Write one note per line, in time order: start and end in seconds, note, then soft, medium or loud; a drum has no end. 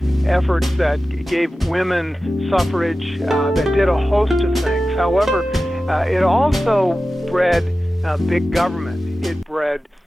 0.00 1.23 C#2 medium
0.00 1.61 E3 medium
0.00 1.61 A#3 medium
0.00 1.63 C4 medium
0.00 1.61 C#4 medium
0.00 1.62 D#4 soft
0.00 1.63 F#4 medium
0.00 0.62 A#4 medium
0.62 brush sweep soft
0.62 snare medium
0.62 hi-hat pedal medium
1.26 muted upright bass stroke soft
1.26 snare soft
1.60 2.55 F2 medium
1.60 brush sweep soft
1.60 snare soft
2.21 5.52 F3 medium
2.21 5.52 A3 medium
2.21 3.19 C4 medium
2.21 3.20 D4 medium
2.27 5.55 G4 medium
2.58 3.53 F#2 medium
2.58 brush sweep soft
2.58 snare soft
2.58 hi-hat pedal medium
3.21 5.52 C4 soft
3.21 5.53 D4 soft
3.21 5.54 A4 medium
3.21 5.53 E5 soft
3.31 3.60 A4 medium
3.56 5.49 C2 medium
3.56 brush sweep soft
3.56 snare soft
3.66 4.25 G4 medium
4.31 4.59 F4 medium
4.55 brush sweep soft
4.55 snare medium
4.55 hi-hat pedal medium
4.66 5.24 A4 medium
5.21 snare soft
5.27 6.19 C5 loud
5.53 6.49 F2 loud
5.53 brush sweep soft
5.53 snare soft
6.20 7.53 F3 soft
6.20 7.53 A3 medium
6.20 7.53 C4 soft
6.20 7.54 D4 soft
6.20 7.54 G4 soft
6.52 7.48 C3 medium
6.52 7.15 D5 medium
6.52 brush sweep soft
6.52 snare soft
6.52 hi-hat pedal medium
6.89 7.39 C5 medium
7.23 7.73 A4 medium
7.52 8.50 F2 medium
7.52 brush sweep soft
7.52 snare soft
8.19 9.43 F3 medium
8.19 9.43 A3 medium
8.19 9.43 C4 medium
8.19 9.43 D#4 medium
8.19 9.43 F#4 medium
8.53 9.43 F2 medium
8.53 brush sweep soft
8.53 snare medium
8.53 hi-hat pedal medium
9.23 snare soft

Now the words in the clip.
efforts that gave women suffrage, uh, that did a host of things. However, uh, it also bred uh, big government. It bred